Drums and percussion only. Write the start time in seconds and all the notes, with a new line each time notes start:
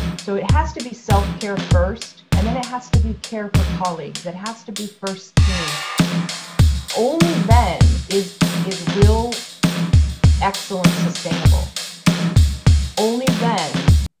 0.19 closed hi-hat
0.49 kick, closed hi-hat
0.80 closed hi-hat
1.10 kick, snare, closed hi-hat, tambourine
1.41 closed hi-hat
1.57 snare
1.71 kick, closed hi-hat
2.02 closed hi-hat
2.32 kick, snare, closed hi-hat, tambourine
2.63 closed hi-hat
2.93 kick, closed hi-hat
3.24 closed hi-hat
3.54 kick, snare, closed hi-hat, tambourine
3.85 closed hi-hat
4.15 closed hi-hat
4.46 closed hi-hat
4.76 closed hi-hat, tambourine
5.07 closed hi-hat
5.37 kick, open hi-hat, crash
5.68 open hi-hat, tambourine
5.83 tambourine
5.98 snare, open hi-hat, tambourine
6.29 open hi-hat, tambourine
6.44 tambourine
6.59 kick, open hi-hat, tambourine
6.75 tambourine
6.88 open hi-hat, tambourine
7.05 tambourine
7.20 snare, open hi-hat, tambourine
7.36 tambourine
7.50 kick, open hi-hat, tambourine
7.66 tambourine
7.81 kick, open hi-hat
8.11 open hi-hat, tambourine
8.28 tambourine
8.41 snare, open hi-hat, tambourine
8.71 open hi-hat, tambourine
8.87 snare
9.02 kick, open hi-hat, tambourine
9.18 tambourine
9.32 open hi-hat, tambourine
9.49 tambourine
9.63 snare, open hi-hat, tambourine
9.79 tambourine
9.93 kick, open hi-hat
10.09 tambourine
10.24 kick, open hi-hat
10.54 open hi-hat, tambourine
10.70 tambourine
10.84 snare, open hi-hat, tambourine
11.15 open hi-hat, tambourine
11.30 snare, tambourine
11.45 kick, open hi-hat, tambourine
11.61 tambourine
11.76 open hi-hat, tambourine
11.91 tambourine
12.06 snare, open hi-hat, tambourine
12.21 tambourine
12.36 kick, open hi-hat, tambourine
12.52 tambourine
12.66 kick, open hi-hat
12.82 tambourine
12.97 open hi-hat, tambourine
13.13 tambourine
13.27 snare, open hi-hat, tambourine
13.58 open hi-hat, tambourine
13.74 snare, tambourine
13.88 kick, open hi-hat, tambourine